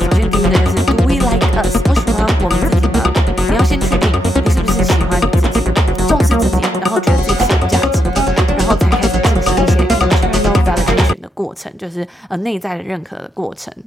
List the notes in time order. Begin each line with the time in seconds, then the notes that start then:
Already playing: F#3
0.01 F#1 F3, closed hi-hat
0.11 F#3, kick, closed hi-hat, high woodblock
0.22 F#1 F#3, closed hi-hat
0.33 F#1 G3, open hi-hat, high woodblock
0.44 F#1 F3, clap, closed hi-hat
0.55 F#4, kick, clap, closed hi-hat
0.66 F#2 F#3, closed hi-hat, high woodblock
0.77 F#2 A#3, open hi-hat
0.88 C#2 C#4, closed hi-hat, high woodblock
0.98 F3, kick, closed hi-hat
1.09 F#1 F3, closed hi-hat
1.20 F#1 G3, open hi-hat, high woodblock
1.31 F#1 F#3, closed hi-hat
1.42 F#4, kick, clap, closed hi-hat, high woodblock
1.53 F#1 F#3, closed hi-hat
1.64 F#1 F#3, open hi-hat
1.74 F#1 A#3, closed hi-hat, high woodblock
1.85 F3, kick, closed hi-hat
1.96 A#1 A#3, clap, closed hi-hat, high woodblock
2.07 A#1 A#3, open hi-hat
2.18 A#1 F#3, closed hi-hat
2.29 F#4, kick, clap, closed hi-hat, high woodblock
2.40 F#1 F#3, closed hi-hat
2.51 F#1 F#3, open hi-hat, high woodblock
2.61 F#1 F#4, closed hi-hat
2.72 F3, kick, closed hi-hat
2.83 C#2 A#3, closed hi-hat, high woodblock
2.94 C#2 A#3, open hi-hat
3.05 C#2 F#3, closed hi-hat, high woodblock
3.16 F3, kick, clap, closed hi-hat
3.27 F#1 F#3, closed hi-hat
3.38 F#1 F#3, open hi-hat, high woodblock
3.48 F#1 F#4, closed hi-hat
3.59 F#3, kick, closed hi-hat, high woodblock
3.70 F#1 F#3, closed hi-hat
3.81 F#1 G3, open hi-hat
3.92 F#1 F3, clap, closed hi-hat, high woodblock
4.03 F#4, kick, clap, closed hi-hat
4.14 F#2 F#3, closed hi-hat, high woodblock
4.24 F#2 A#3, open hi-hat
4.35 C#2 C#4, closed hi-hat
4.46 F3, kick, closed hi-hat, high woodblock
4.57 F#1 F3, closed hi-hat
4.68 F#1 G3, open hi-hat, high woodblock
4.79 F#1 F#3, closed hi-hat
4.90 F#4, kick, clap, closed hi-hat
5.01 F#1 F#3, closed hi-hat, high woodblock
5.11 F#1 F#3, open hi-hat
5.22 F#1 A#3, closed hi-hat, high woodblock
5.33 F3, kick, closed hi-hat
5.44 A#1 A#3, clap, closed hi-hat
5.55 A#1 A#3, open hi-hat, high woodblock
5.66 A#1 F#3, closed hi-hat
5.77 F#4, kick, clap, closed hi-hat, high woodblock
5.88 F#1 F#3, closed hi-hat
5.98 F#1 F#3, open hi-hat
6.09 F#1 F#4, closed hi-hat, high woodblock
6.20 F3, kick, closed hi-hat
6.31 C#2 A#3, closed hi-hat, high woodblock
6.42 C#2 F#3, open hi-hat
6.53 C#2 F#3, closed hi-hat
6.64 F#3, clap, closed hi-hat, high woodblock
6.74 F#3, closed hi-hat
6.85 F#3, open hi-hat, high woodblock
6.96 F#4, closed hi-hat
7.07 F#3 C#4, kick, closed hi-hat, crash, high woodblock, shekere
7.18 F#1 F#3, closed hi-hat
7.29 F#1 F#3 G3, open hi-hat, high woodblock, shekere
7.40 F#1 F3 B3, clap, closed hi-hat, shekere
7.51 F#3 F#4, kick, clap, closed hi-hat, shekere
7.61 F#2 F#3, closed hi-hat, high woodblock
7.72 F#2 F#3 A#3, open hi-hat, shekere
7.83 C#2 C#4, closed hi-hat, high woodblock, shekere
7.94 F3 F#3, kick, closed hi-hat, shekere
8.05 F#1 F3 F#3, closed hi-hat
8.16 F#1 G3 C#4, open hi-hat, high woodblock, shekere
8.27 F#1 F#3, closed hi-hat, shekere
8.37 F#3 F#4, kick, clap, closed hi-hat, high woodblock, shekere
8.48 F#1 F#3 D4, closed hi-hat
8.59 F#1 F#3, open hi-hat, shekere
8.70 F#1 A#3, closed hi-hat, high woodblock, shekere
8.81 F3 F#3, kick, closed hi-hat, shekere
8.92 A#1 A#3 B3, clap, closed hi-hat, high woodblock
9.02 A#1 F#3 A#3, open hi-hat, shekere
9.14 A#1 F#3, closed hi-hat, shekere
9.24 A#3 F#4, kick, clap, closed hi-hat, high woodblock, shekere
9.35 F#1 F#3, closed hi-hat
9.46 F#1 F#3, open hi-hat, high woodblock, shekere
9.57 F#1 C#4 F#4, closed hi-hat, shekere
9.68 F3 F#3, kick, closed hi-hat, shekere
9.79 C#2 F#3 A#3, closed hi-hat, high woodblock
9.90 C#2 A#3 F4, open hi-hat, shekere
10.01 C#2 F#3, closed hi-hat, high woodblock, shekere
10.10 F3 F#3, kick, clap, closed hi-hat, shekere
10.22 F#1 F#3 F#4, closed hi-hat
10.33 F#1 F#3, open hi-hat, high woodblock, shekere
10.44 F#1 F3 F#3, closed hi-hat, shekere
10.55 F#3 B3, kick, closed hi-hat, high woodblock, shekere
10.66 F#1 C#3 F#3, closed hi-hat
10.77 F#1 C#3 G3, open hi-hat, shekere
10.87 F#1 F3 A#3, clap, closed hi-hat, high woodblock, shekere
10.98 C#3 F#4, kick, clap, closed hi-hat, shekere
11.09 F#2 C#3 F#3, closed hi-hat, high woodblock